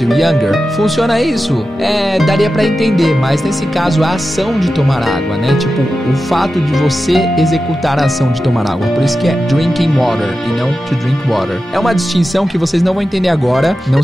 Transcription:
Already playing: string section D#2 A#2 G3, felt piano D#3 A#3 G4, harp A#4 C5
0.08 felt piano A#3, harp D5
0.51 felt piano D#3, harp D#5
1.36 felt piano A#3
1.76 felt piano G4
2.18 string section C3 D#3 G#3, felt piano D#3, harp C5
2.61 felt piano C4, harp A#4
3.02 felt piano D#4, harp C5
3.43 felt piano C4
3.85 felt piano D#3
4.67 felt piano C4
5.06 felt piano D#4, harp A#4
5.48 string section F2, felt piano F3, harp G#4
5.91 felt piano C4
6.32 felt piano F4
6.72 felt piano C4, harp C5
7.15 felt piano F3, harp F5
7.97 felt piano C4
8.02 harp D#5
8.39 felt piano F4
8.81 string section A#2 F3 D4, felt piano A#2, harp D5
9.22 felt piano F3
9.64 felt piano D4
10.07 felt piano F4
10.50 felt piano A#4
11.37 felt piano F4
11.80 felt piano F3
12.23 string section D#2 A#2 G3
13.54 harp C5
13.97 harp A#4

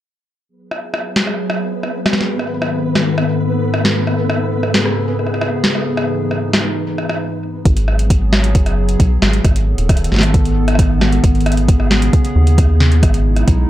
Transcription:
0.49 ambient pad F#3 B3 G#4, synth texture B3 B4
0.71 cross-stick
0.94 cross-stick
1.16 snare
1.27 cross-stick
1.50 cross-stick
1.83 cross-stick
2.06 cross-stick, snare
2.13 snare
2.21 snare
2.28 ambient pad G#2 D#3 A4
2.39 cross-stick
2.62 cross-stick
2.95 cross-stick, snare
3.18 cross-stick
3.74 cross-stick
3.85 snare
4.07 ambient pad C#3 G#4, cross-stick
4.30 cross-stick
4.63 cross-stick
4.74 snare
4.85 cross-stick
5.19 cross-stick
5.27 cross-stick
5.34 cross-stick
5.41 cross-stick
5.64 snare
5.75 cross-stick
5.86 ambient pad E3 D#4
5.97 cross-stick
6.31 cross-stick
6.53 cross-stick, snare
6.98 cross-stick
7.09 cross-stick
7.65 analog synth bass G#1, ambient pad F#3 B3 G#4, kick, closed hi-hat
7.77 closed hi-hat
7.88 cross-stick
7.99 closed hi-hat
8.10 kick, closed hi-hat
8.33 cross-stick, snare
8.44 closed hi-hat
8.55 analog synth bass F#1, kick, closed hi-hat
8.66 cross-stick, closed hi-hat
8.89 closed hi-hat
9.00 analog synth bass B1, kick, closed hi-hat
9.22 analog synth bass G#1, cross-stick, snare
9.33 closed hi-hat
9.44 analog synth bass G#1, ambient pad D#3 B3 A4, kick, cross-stick, closed hi-hat
9.56 closed hi-hat
9.78 analog synth bass D#1, closed hi-hat
9.89 kick, cross-stick, closed hi-hat
9.97 closed hi-hat
10.04 closed hi-hat
10.12 analog synth bass G#1, snare
10.14 snare
10.16 snare
10.19 snare
10.21 cross-stick, snare, closed hi-hat
10.34 kick, closed hi-hat
10.45 closed hi-hat
10.68 cross-stick, closed hi-hat
10.75 kick, cross-stick, closed hi-hat
10.83 cross-stick
11.01 cross-stick, snare
11.12 closed hi-hat
11.24 analog synth bass G#1, ambient pad C#3 G#4, kick, closed hi-hat
11.35 closed hi-hat
11.40 closed hi-hat
11.46 cross-stick, closed hi-hat
11.52 closed hi-hat
11.57 closed hi-hat
11.68 kick, closed hi-hat
11.80 cross-stick
11.91 snare
12.02 closed hi-hat
12.13 kick, closed hi-hat
12.25 closed hi-hat
12.36 analog synth bass D#2
12.47 closed hi-hat
12.58 kick, cross-stick, closed hi-hat
12.80 snare
12.92 closed hi-hat
13.03 analog synth bass G#1, ambient pad G#3 D#4 E4, kick, cross-stick, closed hi-hat
13.14 closed hi-hat
13.36 cross-stick, closed hi-hat
13.48 analog synth bass B1, kick, closed hi-hat

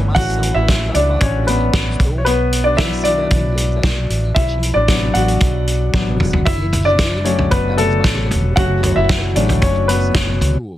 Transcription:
Already playing: fingered electric bass G1, grand piano E3 A3 B3 C#4 D4 E4 A4 B4 C#5 D5 E5
0.15 fingered electric bass A1, grand piano E3 A3 C#4 F#4 F#5, kick, closed hi-hat
0.30 closed hi-hat
0.43 closed hi-hat
0.55 fingered electric bass A1, grand piano E4 E5
0.68 kick, snare, closed hi-hat
0.94 fingered electric bass C#2, grand piano D4 D5, closed hi-hat
1.20 fingered electric bass A1, grand piano C#4 C#5, kick, closed hi-hat
1.47 grand piano B3 B4, closed hi-hat
1.73 fingered electric bass A1, kick, snare, closed hi-hat
2.00 fingered electric bass B1, kick, closed hi-hat
2.18 grand piano C#5
2.25 grand piano B3 B4, closed hi-hat
2.52 closed hi-hat
2.64 grand piano D4 D5
2.77 grand piano F#3 B3 D4 E4 E5, kick, snare, closed hi-hat
3.04 grand piano D4 D5, closed hi-hat
3.30 fingered electric bass B1, kick, closed hi-hat
3.57 closed hi-hat
3.83 fingered electric bass B1, kick, snare, closed hi-hat
4.10 fingered electric bass A1, closed hi-hat
4.35 fingered electric bass B1, grand piano E4 E5, kick, closed hi-hat
4.63 closed hi-hat
4.74 fingered electric bass A1, grand piano D4 D5
4.88 grand piano F#3 B3 D4, kick, snare, closed hi-hat
5.14 fingered electric bass A1, grand piano F#4 F#5, closed hi-hat
5.28 closed hi-hat
5.40 fingered electric bass B1, kick, closed hi-hat
5.67 closed hi-hat
5.93 fingered electric bass A1, grand piano F#3 B3 D4, kick, snare
6.20 fingered electric bass E1, mid tom
6.33 floor tom
6.45 fingered electric bass F#1, grand piano E4 E5, kick, closed hi-hat
6.73 closed hi-hat, floor tom
6.85 grand piano D4 D5
6.99 kick, snare, closed hi-hat
7.24 grand piano F#3 A3 C#4 C#5, closed hi-hat
7.39 floor tom
7.51 fingered electric bass F#1, grand piano B3 B4, kick, closed hi-hat
7.78 grand piano A3 A4, closed hi-hat
8.04 fingered electric bass A1, kick, snare, closed hi-hat
8.30 fingered electric bass E1, closed hi-hat, floor tom
8.56 fingered electric bass F#1, grand piano F#3 A3 C#4 F#4 F#5, kick, closed hi-hat
8.83 closed hi-hat, floor tom
8.96 fingered electric bass F#1, grand piano E4 E5
9.09 kick, snare, closed hi-hat
9.35 fingered electric bass A1, grand piano F#3 A3 C#4 D4 D5, closed hi-hat
9.49 closed hi-hat, floor tom
9.62 grand piano C#4 C#5, kick, closed hi-hat
9.88 grand piano B3 B4, closed hi-hat
10.15 fingered electric bass F#1, kick, snare, closed hi-hat
10.41 fingered electric bass C#2, closed hi-hat, floor tom

